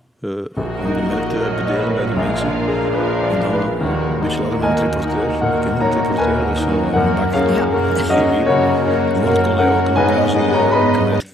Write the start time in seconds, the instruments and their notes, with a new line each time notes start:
0.57 grand piano A#1, cello section A#2, viola section A#3 F#4, violin section A#4 D#5
0.85 grand piano D#4
1.13 grand piano F#4
1.36 viola section F#3 F#4, violin section C#5
1.40 grand piano A#4
1.66 grand piano D#5
1.76 violin section B4
1.90 grand piano A#4
2.14 grand piano A#1, viola section G#3 F4, violin section A#4 F5
2.41 grand piano D4
2.53 viola section A#3
2.68 grand piano G#4
2.93 viola section F3 D4, violin section A#4 F5, grand piano B4
3.23 grand piano D5
3.53 grand piano B4
3.80 grand piano D#2, cello section D#2, viola section A#3, violin section F#4 A#4
4.21 viola section A#3, grand piano D#4, violin section F#4 A#4
4.62 cello section D#2, viola section A#3, violin section F#4 A#4, grand piano A#4 D#5 G#5
5.01 viola section A#3, grand piano D#4, violin section F#4 A#4
5.40 cello section D#2, grand piano A#2 A#4 F#5, viola section A#3, violin section F#4 A#4
5.78 viola section A#3, grand piano D#4 C#5 A#5, violin section F#4 A#4
6.18 cello section D#2, viola section A#3, violin section F#4 A#4, grand piano A#4 B4 G#5
6.56 viola section A#3, grand piano D#4, violin section F#4 A#4
6.93 cello section F#2, grand piano F#2 A#4 F#5, viola section A#3, violin section F#4 A#4
7.32 viola section A#3, grand piano C#4 G#4 F5, violin section F#4 A#4
7.71 cello section F#2, viola section A#3, violin section F#4 A#4, grand piano A#4
8.08 viola section A#3, grand piano C#4 F#4 D#5, violin section F#4 A#4
8.45 cello section F#2, grand piano C#3 F#4 C#5, viola section A#3, violin section F#4 A#4
8.82 viola section A#3, grand piano C#4, violin section F#4 A#4
9.19 cello section F#2, viola section A#3, violin section F#4 A#4
9.23 grand piano A#4
9.57 viola section A#3, grand piano C#4 A#4 F#5, violin section F#4 A#4
9.95 grand piano G#2 B4 G#5, cello section G#2, viola section B3, violin section D#4 D#5
10.34 grand piano G#3, viola section B3, violin section D#4 D#5
10.53 grand piano C#5 A#5
10.71 cello section G#2, viola section B3, violin section D#4 D#5, grand piano B4 D#5 B5
11.11 grand piano G#3, viola section B3, violin section D#4 D#5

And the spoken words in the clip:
eh, om de melk te bedelen bij de mensen. En dan een beetje later met een triporteur. Dat kende een triporteur, dus een, een bak Ja. met drie wielen. En dan kon hij ook een occasie eh kabinetje